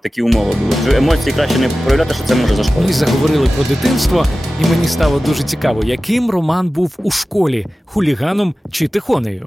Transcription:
0.32 E1, kick, ride
0.52 E1, ride
0.71 D2, snare, ride
0.90 kick, ride
1.10 E1, kick, ride
1.30 E1, ride
1.50 E1, snare, ride
1.70 E2, ride
1.90 E1, kick, ride
2.09 E1, ride
2.29 D2, snare, ride
2.48 kick, ride
2.67 E1, kick, ride
2.88 E1, ride
3.07 E1, snare, ride
3.27 E2, ride
3.46 E1, kick, crash
3.65 E1, ride
3.85 D2, snare, ride
4.05 kick, ride
4.24 E1, kick, ride
4.44 E1, ride
4.64 E1, snare, ride
4.84 E2, ride
5.02 E1, kick, snare
5.24 E1, snare
5.44 D2
5.62 high tom
5.82 E1, kick, mid tom
6.04 E1
6.22 E1, floor tom
6.41 E2, floor tom

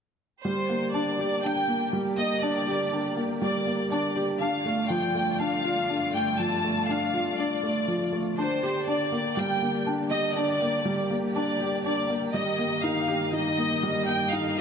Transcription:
0.44 D3 G3 A#3 G4 C5 D5
0.69 A#3
0.94 D4 D5
1.19 G4
1.44 D4 G5
1.68 A#3
1.93 G3
2.18 A#3 D#5
2.42 D4 D5
2.67 G4
2.92 D4
3.17 A#3
3.42 G3 D5
3.67 A#3
3.91 D4 D5
4.16 G4
4.41 G2 A3 D4 F4 F5
4.66 A3
4.90 F3 G5
5.15 A3
5.39 D4 F5
5.65 F4
5.89 D4
6.14 A3 G5
6.39 F3 A5
6.64 A3
6.89 D4 F5
7.14 F4
7.38 D4 D5
7.63 A3
7.88 F3
8.12 A3
8.37 D3 A#3 D4 G4 C5
8.63 G4
8.87 D4 D5
9.12 A#3
9.37 G3 G5
9.62 A#3
9.86 D4
10.11 G4 D#5
10.36 D4 D5
10.61 A#3
10.85 G3
11.10 A#3
11.35 D4 D5
11.60 G4
11.85 D4 D5
12.10 A#3
12.34 G2 D#3 G3 D#5
12.59 A#3
12.84 D#4 F5
13.08 G4
13.33 D#4 D#5
13.58 A#3
13.83 G3
14.08 A#3 G5
14.33 D#4 A4 F5

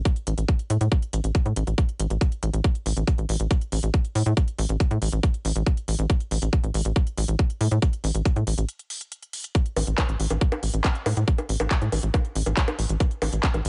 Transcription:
0.05 kick, closed hi-hat
0.16 closed hi-hat
0.27 A1, closed hi-hat
0.38 A1, closed hi-hat
0.48 kick, closed hi-hat
0.59 closed hi-hat
0.70 A2, closed hi-hat
0.81 A2, closed hi-hat
0.92 kick, closed hi-hat
1.02 closed hi-hat
1.13 A1, closed hi-hat
1.24 A1, closed hi-hat
1.35 kick, closed hi-hat
1.46 A2, closed hi-hat
1.56 A1, closed hi-hat
1.67 A1, closed hi-hat
1.78 kick, closed hi-hat
1.89 closed hi-hat
2.00 A1, closed hi-hat
2.10 A1, closed hi-hat
2.21 kick, closed hi-hat
2.32 closed hi-hat
2.43 A1, closed hi-hat
2.53 A1, closed hi-hat
2.64 kick, closed hi-hat
2.75 closed hi-hat
2.86 A1, open hi-hat
2.97 A1, closed hi-hat
3.07 kick, closed hi-hat
3.18 A1, closed hi-hat
3.29 A1, open hi-hat
3.40 A1, closed hi-hat
3.51 kick, closed hi-hat
3.61 closed hi-hat
3.72 A1, open hi-hat
3.83 A1, closed hi-hat
3.94 kick, closed hi-hat
4.05 closed hi-hat
4.15 A2, open hi-hat
4.26 A2, closed hi-hat
4.37 kick, closed hi-hat
4.48 closed hi-hat
4.58 A1, open hi-hat
4.69 A1, closed hi-hat
4.80 kick, closed hi-hat
4.91 A2, closed hi-hat
5.02 A1, open hi-hat
5.12 A1, closed hi-hat
5.23 kick, closed hi-hat
5.34 closed hi-hat
5.45 A1, open hi-hat
5.56 A1, closed hi-hat
5.66 kick, closed hi-hat
5.77 closed hi-hat
5.88 A1, open hi-hat
5.99 A1, closed hi-hat
6.10 kick, closed hi-hat
6.20 closed hi-hat
6.31 A1, open hi-hat
6.42 A1, closed hi-hat
6.53 kick, closed hi-hat
6.64 A1, closed hi-hat
6.74 A1, open hi-hat
6.85 A1, closed hi-hat
6.96 kick, closed hi-hat
7.07 closed hi-hat
7.17 A1, open hi-hat
7.28 A1, closed hi-hat
7.39 kick, closed hi-hat
7.50 closed hi-hat
7.61 A2, open hi-hat
7.71 A2, closed hi-hat
7.82 kick, closed hi-hat
7.93 closed hi-hat
8.04 A1, open hi-hat
8.15 A1, closed hi-hat
8.25 kick, closed hi-hat
8.36 A2, closed hi-hat
8.47 A1, open hi-hat
8.58 A1, closed hi-hat
8.69 closed hi-hat
8.79 closed hi-hat
8.90 open hi-hat
9.01 closed hi-hat
9.12 closed hi-hat
9.23 closed hi-hat
9.33 open hi-hat
9.44 closed hi-hat
9.55 kick, closed hi-hat
9.66 closed hi-hat
9.76 A1, open hi-hat, high bongo
9.87 A1, closed hi-hat
9.98 kick, clap, closed hi-hat, high bongo
10.09 A1, closed hi-hat
10.20 A1, open hi-hat
10.30 A1, closed hi-hat, high bongo
10.41 kick, closed hi-hat
10.52 closed hi-hat, high bongo
10.63 A1, open hi-hat
10.74 A1, closed hi-hat
10.84 kick, clap, closed hi-hat, high bongo
10.95 closed hi-hat
11.06 A2, open hi-hat, high bongo
11.17 A2, closed hi-hat
11.28 kick, closed hi-hat
11.38 closed hi-hat, high bongo
11.49 A1, open hi-hat
11.60 A1, closed hi-hat, high bongo
11.71 kick, clap, closed hi-hat
11.82 A2, closed hi-hat
11.92 A1, open hi-hat, high bongo
12.03 A1, closed hi-hat
12.14 kick, closed hi-hat, high bongo
12.25 closed hi-hat
12.35 A1, open hi-hat
12.46 A1, closed hi-hat, high bongo
12.57 kick, clap, closed hi-hat
12.68 closed hi-hat, high bongo
12.79 A1, open hi-hat
12.89 A1, closed hi-hat
13.00 kick, closed hi-hat, high bongo
13.11 closed hi-hat
13.22 A1, open hi-hat, high bongo
13.33 A1, closed hi-hat
13.43 kick, clap, closed hi-hat
13.54 A1, closed hi-hat, high bongo
13.65 A1, open hi-hat

